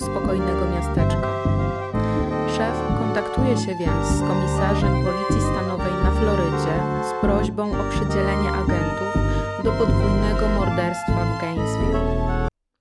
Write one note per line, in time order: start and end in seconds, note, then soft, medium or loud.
0.00 0.20 G1 soft
0.00 0.20 G2 soft
0.00 0.20 D3 soft
0.00 0.20 G3 soft
0.00 0.20 A#3 soft
0.00 0.20 G4 soft
0.00 0.37 G4 medium
0.00 0.37 C5 medium
0.00 0.92 F5 medium
0.23 0.93 D2 medium
0.23 0.93 D3 medium
0.23 0.93 G3 medium
0.23 0.93 A#3 soft
0.23 0.94 G4 medium
0.37 0.94 G4 soft
0.37 0.93 A#4 soft
0.37 0.70 D5 medium
0.74 0.84 F5 medium
0.96 1.17 G1 medium
0.96 1.17 G2 medium
0.96 1.17 E3 medium
0.96 1.17 G3 soft
0.96 1.17 C4 soft
0.96 1.17 G4 soft
0.96 1.21 C5 medium
0.96 1.89 E5 medium
0.96 1.20 E5 medium
0.96 1.03 G5 medium
1.09 1.14 A5 medium
1.21 1.90 G4 medium
1.21 1.90 C5 soft
1.21 1.55 E5 medium
1.45 1.65 G1 medium
1.45 1.65 G2 medium
1.45 1.65 E3 medium
1.45 1.65 G3 medium
1.45 1.65 C4 medium
1.45 1.65 G4 medium
1.58 1.80 F5 medium
1.81 1.86 G5 medium
1.93 2.14 A1 soft
1.93 2.14 A2 soft
1.93 2.13 D#3 soft
1.93 2.13 A3 soft
1.93 2.14 C4 soft
1.93 2.28 A4 medium
1.93 2.14 A4 soft
1.93 2.28 C5 medium
1.93 2.27 D#5 medium
1.93 2.89 G5 medium
2.15 2.86 D#1 medium
2.15 2.86 D#2 medium
2.15 2.85 D#3 medium
2.15 2.85 A3 medium
2.15 2.86 C4 medium
2.19 2.87 A4 medium
2.30 2.64 A4 soft
2.30 2.86 C5 soft
2.30 2.63 D#5 medium
2.65 3.58 F#4 medium
2.65 3.58 A4 soft
2.65 3.58 D5 medium
2.89 3.09 A1 medium
2.89 3.10 A1 medium
2.89 3.09 A2 medium
2.89 3.09 D3 medium
2.89 3.09 F#3 soft
2.89 3.10 A3 soft
2.89 3.10 F#4 medium
2.89 3.38 F#5 medium
3.36 3.58 A1 medium
3.36 3.58 A2 medium
3.36 3.58 D3 medium
3.36 3.58 F#3 soft
3.36 3.58 A3 medium
3.36 3.58 F#4 medium
3.36 3.85 A5 medium
3.85 4.06 G1 soft
3.85 4.06 G1 medium
3.85 4.06 G2 soft
3.85 4.06 D3 soft
3.85 4.06 G3 soft
3.85 4.06 A#3 soft
3.85 4.78 D4 medium
3.85 4.06 G4 soft
3.85 4.20 G4 soft
3.85 4.19 A#4 medium
3.85 4.82 A#5 medium
4.09 4.78 D2 medium
4.09 4.78 D3 medium
4.09 4.78 G3 medium
4.09 4.79 A#3 medium
4.09 4.79 G4 medium
4.21 4.78 G4 medium
4.21 4.55 C5 medium
4.57 4.80 D#5 medium
4.81 5.02 C2 medium
4.81 5.02 C3 medium
4.81 5.02 D#3 medium
4.81 5.02 G3 soft
4.81 5.02 C4 soft
4.81 5.02 G4 medium
4.81 5.74 C5 medium
4.81 4.93 F5 medium
4.81 5.73 C6 medium
4.94 5.00 G5 medium
5.05 5.74 G4 medium
5.05 5.43 D5 medium
5.29 5.50 G1 medium
5.29 5.50 G2 medium
5.29 5.50 D#3 medium
5.29 5.50 G3 medium
5.29 5.50 C4 medium
5.29 5.50 G4 medium
5.43 5.67 D#5 medium
5.66 5.72 F5 medium
5.77 5.98 D2 soft
5.77 5.99 D2 medium
5.77 5.98 D3 soft
5.77 5.98 G3 soft
5.77 5.98 A#3 soft
5.77 5.98 G4 soft
5.77 6.13 G4 medium
5.77 6.13 A#4 medium
5.77 6.12 D5 medium
5.77 6.70 A#5 medium
6.00 6.71 D2 medium
6.00 6.71 D3 medium
6.00 6.70 G3 medium
6.00 6.71 A#3 medium
6.00 6.72 G4 medium
6.14 6.71 G4 medium
6.14 6.71 A#4 medium
6.14 6.48 D5 medium
6.52 7.44 F#4 soft
6.52 7.44 A4 soft
6.52 7.44 C5 medium
6.73 6.95 D2 medium
6.73 6.95 D3 medium
6.73 6.95 F#3 soft
6.73 6.95 A3 soft
6.73 6.95 F#4 medium
6.73 7.47 A5 medium
7.22 7.43 A1 medium
7.22 7.43 A2 medium
7.22 7.43 D3 medium
7.22 7.43 F#3 soft
7.22 7.43 A3 medium
7.22 7.43 F#4 medium
7.64 7.71 C6 soft
7.70 7.91 G1 soft
7.70 7.92 G1 soft
7.70 7.92 G2 soft
7.70 7.92 D3 soft
7.70 7.92 G3 soft
7.70 7.92 A#3 soft
7.70 7.92 G4 soft
7.70 8.07 G4 soft
7.70 8.07 A#4 soft
7.70 8.05 D5 medium
7.70 8.19 A#5 medium
7.95 8.64 D2 medium
7.95 8.64 D3 medium
7.95 8.64 G3 soft
7.95 8.65 A#3 medium
7.95 8.65 G4 medium
8.09 8.65 G4 soft
8.09 8.65 A#4 soft
8.09 8.42 D#5 medium
8.18 8.64 C6 medium
8.44 8.55 F5 medium
8.67 8.88 G1 medium
8.67 8.88 G2 medium
8.67 8.88 D#3 soft
8.67 8.88 G3 soft
8.67 8.88 A#3 soft
8.67 8.88 G4 medium
8.67 9.60 A#4 medium
8.67 9.61 D#5 medium
8.67 8.79 G5 medium
8.67 9.60 A#5 medium
8.80 8.91 A5 medium
9.15 9.36 G1 medium
9.15 9.36 G2 medium
9.15 9.36 D#3 medium
9.15 9.36 G3 medium
9.15 9.36 A#3 medium
9.15 9.36 G4 medium
9.63 9.84 G1 soft
9.63 9.84 G2 soft
9.63 9.84 E3 soft
9.63 9.84 A#3 soft
9.63 9.84 C4 soft
9.63 9.84 G4 soft
9.63 10.00 A#4 soft
9.63 10.57 C5 soft
9.63 9.98 E5 medium
9.63 10.60 C6 medium
9.85 10.57 G1 medium
9.85 10.56 G2 medium
9.85 10.55 E3 medium
9.85 10.56 A#3 medium
9.85 10.57 C4 medium
9.90 10.57 G4 medium
10.00 10.57 A#4 medium
10.00 10.57 E5 soft
10.00 10.33 G5 medium
10.35 10.58 A#5 medium
10.59 10.80 A1 medium
10.59 10.80 A2 medium
10.59 10.81 F3 medium
10.59 10.81 A3 soft
10.59 10.81 C4 soft
10.59 10.81 A4 medium
10.59 11.53 F5 medium
10.59 11.08 A5 medium
10.59 11.53 A5 medium
10.59 10.65 C6 medium
10.71 10.82 D6 medium
11.08 11.28 A1 medium
11.08 11.29 A2 medium
11.08 11.28 F3 medium
11.08 11.28 A3 medium
11.08 11.29 C4 medium
11.08 11.29 A4 medium
11.08 11.53 C6 medium
11.56 11.77 A1 soft
11.56 11.77 A1 medium
11.56 11.76 A2 soft
11.56 11.76 E3 soft
11.56 11.76 A3 soft
11.56 11.77 C#4 soft
11.56 11.77 A4 soft
11.56 11.92 A4 medium
11.56 11.90 D#5 medium
11.56 12.01 B5 medium
11.78 12.48 E1 medium
11.78 12.49 E1 medium
11.78 12.48 E2 medium
11.78 12.48 E3 medium
11.78 12.48 A3 medium
11.78 12.49 C#4 medium
11.78 12.49 A4 medium
11.93 12.49 A4 medium
11.93 12.49 C#5 medium
11.93 12.26 E5 medium
12.04 12.42 A5 medium
12.28 12.49 F#5 medium
12.44 12.49 D6 medium